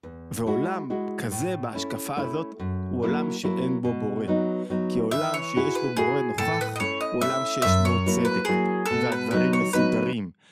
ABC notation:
X:1
M:3/4
L:1/16
Q:"Swing" 1/4=142
K:E
V:1 name="Mandolin"
z12 | z12 | z12 | z12 |
e2 c4 B2 G4 | A2 B3/2 d/2 c2 d2 e4 | e2 c4 B2 G4 | A2 B2 B2 c2 B4 |]
V:2 name="Nylon-string guitar"
E,,4 [G,EF]4 [G,EF]4 | A,,4 [A,CE]4 [A,CE]4 | F,,4 [F,^A,E]4 [F,A,E]4 | B,,4 [F,B,D]4 [F,B,D]4 |
E,4 [EFG]4 [EFG]4 | A,,4 [A,CE]4 [A,CE]4 | F,,4 [F,^A,E]4 [F,A,E]4 | B,,4 [F,B,D]4 [F,B,D]4 |]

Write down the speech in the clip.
ועולם כזה בהשקפה הזאת הוא עולם שאין בו בורא. כי עולם שיש בו בורא נוכח הוא עולם שיש בו צדק. והדברים מסודרים,